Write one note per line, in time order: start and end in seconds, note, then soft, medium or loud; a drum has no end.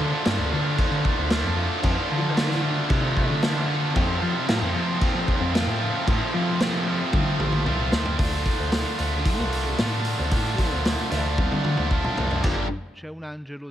0.00 0.24 D3 medium
0.00 0.11 D3 loud
0.00 0.25 A3 medium
0.00 0.26 D4 medium
0.00 0.26 F4 medium
0.24 0.38 G2 loud
0.24 1.30 D3 medium
0.24 0.53 A3 loud
0.24 0.53 D4 loud
0.24 0.51 F4 loud
0.24 snare loud
0.24 crash medium
0.39 0.50 D2 medium
0.51 0.75 D3 medium
0.51 1.31 A3 medium
0.51 1.31 D4 medium
0.51 1.32 F4 medium
0.78 kick loud
0.78 crash medium
0.91 1.03 D3 medium
1.05 kick medium
1.18 1.41 D2 medium
1.30 1.81 D3 medium
1.30 1.58 A3 medium
1.30 1.56 D4 medium
1.30 1.56 F4 medium
1.30 snare loud
1.30 crash medium
1.44 1.67 F2 medium
1.56 1.83 A3 medium
1.56 1.83 D4 medium
1.56 1.85 F4 medium
1.82 1.95 F2 loud
1.82 2.35 D3 medium
1.82 2.11 A3 loud
1.82 2.10 D4 loud
1.82 2.09 F4 loud
1.82 kick loud
1.82 crash medium
2.10 2.79 D3 medium
2.10 2.36 A3 medium
2.10 2.36 D4 medium
2.10 2.37 F4 medium
2.36 2.90 D3 medium
2.36 2.64 A3 medium
2.36 2.63 D4 loud
2.36 2.62 F4 loud
2.36 snare loud
2.36 crash medium
2.51 snare soft
2.63 3.43 A3 medium
2.63 3.43 D4 medium
2.63 3.44 F4 medium
2.90 3.30 C3 medium
2.90 kick loud
2.90 crash medium
3.17 kick medium
3.30 3.96 D3 medium
3.42 3.94 D3 medium
3.42 3.70 A3 medium
3.42 3.68 D4 medium
3.42 3.68 F4 medium
3.42 snare loud
3.42 crash medium
3.68 3.96 A3 medium
3.68 3.94 D4 medium
3.68 3.96 F4 medium
3.94 4.46 F2 medium
3.94 4.18 F2 loud
3.94 4.46 C3 medium
3.94 4.22 F3 medium
3.94 4.22 A3 loud
3.94 4.21 C4 loud
3.94 4.20 F4 loud
3.94 kick loud
3.94 crash medium
4.21 4.34 F3 loud
4.21 4.47 F3 medium
4.21 4.48 A3 medium
4.21 4.48 C4 medium
4.21 4.49 F4 medium
4.47 6.06 F2 loud
4.47 4.60 A2 loud
4.47 5.01 C3 loud
4.47 4.76 F3 loud
4.47 4.75 A3 loud
4.47 4.74 C4 loud
4.47 4.73 F4 loud
4.47 snare loud
4.47 crash medium
4.62 4.73 F2 loud
4.74 4.98 F3 medium
4.74 5.53 F3 medium
4.74 5.53 A3 medium
4.74 5.55 C4 medium
4.74 5.55 F4 medium
5.01 kick loud
5.01 crash medium
5.15 5.26 F3 medium
5.28 kick medium
5.41 5.63 F2 loud
5.53 5.82 F3 medium
5.53 5.82 A3 medium
5.53 5.81 C4 medium
5.53 5.80 F4 medium
5.53 snare loud
5.53 crash medium
5.67 5.90 A2 medium
5.80 6.07 F3 medium
5.80 6.07 A3 medium
5.80 6.08 C4 medium
5.80 6.08 F4 medium
6.07 6.59 F2 medium
6.07 6.19 A2 loud
6.07 6.60 C3 loud
6.07 6.35 F3 medium
6.07 6.34 A3 medium
6.07 6.33 C4 medium
6.07 6.32 F4 loud
6.07 kick loud
6.07 crash medium
6.34 7.01 F3 loud
6.34 6.60 F3 medium
6.34 6.61 A3 medium
6.34 6.61 C4 medium
6.34 6.61 F4 medium
6.60 7.13 F2 loud
6.60 7.14 C3 loud
6.60 6.88 F3 loud
6.60 6.87 A3 medium
6.60 6.86 C4 loud
6.60 6.86 F4 loud
6.60 snare loud
6.60 crash medium
6.87 7.64 F3 medium
6.87 7.65 A3 medium
6.87 7.66 C4 medium
6.87 7.67 F4 medium
7.13 7.40 D3 medium
7.13 kick loud
7.13 high tom medium
7.39 7.63 A1 medium
7.39 mid tom medium
7.52 mid tom medium
7.66 7.90 C2 medium
7.66 7.94 F3 medium
7.66 7.93 A3 medium
7.66 7.92 C4 medium
7.66 7.91 F4 medium
7.66 mid tom medium
7.92 8.16 D2 medium
7.92 8.18 F3 medium
7.92 8.18 A3 medium
7.92 8.18 C4 medium
7.92 8.18 F4 medium
7.92 snare loud
8.05 floor tom medium
8.18 8.42 D2 medium
8.18 9.00 D3 medium
8.18 8.99 A3 medium
8.18 8.99 D4 medium
8.18 8.98 F4 medium
8.18 kick loud
8.18 open hi-hat medium
8.45 kick medium
8.45 open hi-hat medium
8.59 8.82 D2 medium
8.72 snare loud
8.72 open hi-hat medium
8.98 9.22 D2 medium
8.98 9.76 D3 medium
8.98 9.77 A3 medium
8.98 9.78 D4 medium
8.98 9.77 F4 medium
8.98 open hi-hat medium
9.25 kick medium
9.25 open hi-hat medium
9.39 9.73 C2 medium
9.52 open hi-hat medium
9.77 10.13 A2 medium
9.77 10.29 D3 medium
9.77 10.30 A3 medium
9.77 10.32 D4 medium
9.77 10.31 F4 medium
9.77 snare loud
9.77 open hi-hat medium
10.05 open hi-hat medium
10.19 10.30 D2 medium
10.31 10.54 A2 loud
10.31 11.09 D3 medium
10.31 11.10 A3 loud
10.31 11.10 D4 medium
10.31 11.09 F4 medium
10.31 kick loud
10.31 open hi-hat medium
10.58 kick medium
10.58 open hi-hat medium
10.73 10.95 D2 medium
10.85 snare loud
10.85 open hi-hat medium
11.10 11.46 D2 loud
11.10 11.88 D3 medium
11.10 11.90 A3 medium
11.10 11.89 D4 medium
11.10 11.89 F4 medium
11.10 open hi-hat medium
11.38 kick loud
11.38 high tom medium
11.52 11.74 D3 medium
11.52 high tom medium
11.64 mid tom medium
11.77 12.01 D2 medium
11.77 mid tom medium
11.90 12.42 D3 medium
11.90 12.42 A3 medium
11.90 12.43 D4 medium
11.90 12.43 F4 medium
11.90 kick medium
12.04 mid tom medium
12.17 12.41 C2 medium
12.17 floor tom loud
12.31 floor tom medium
12.42 12.69 G1 loud
12.42 12.64 G2 medium
12.42 12.65 D3 medium
12.42 12.65 G3 loud
12.42 12.65 A#3 medium
12.42 12.65 D4 medium
12.42 12.65 G4 medium
12.42 kick medium
12.42 floor tom loud
12.42 crash medium